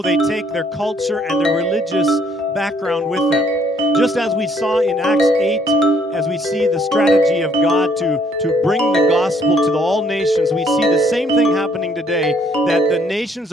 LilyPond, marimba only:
\new Staff \with { instrumentName = "Marimba" } { \time 6/4 \key e \dorian \tempo 4 = 192 e''8 g'8 r8 e''8 r8 g'8 b'8 g''8 cis''8 b'8 r4 | e''8 g'8 r8 e''8 r8 g'8 b'8 g''8 cis''8 b'8 r4 | e''8 g'8 r8 e''8 r8 g'8 b'8 g''8 cis''8 b'8 r4 | e''8 g'8 r8 e''8 r8 g'8 b'8 g''8 cis''8 b'8 r4 |
e''8 a'8 r8 e''8 r8 a'8 b'8 fis''8 cis''8 b'8 r4 | e''8 a'8 r8 e''8 r8 a'8 b'8 fis''8 cis''8 b'8 r4 | e''8 a'8 r8 e''8 r8 a'8 b'8 fis''8 cis''8 b'8 r4 | }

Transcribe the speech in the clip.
they take their culture and their religious background with them. Just as we saw in Acts 8 as we see the strategy of God to, to bring the gospel to the, all nations, we see the same thing happening today that the nations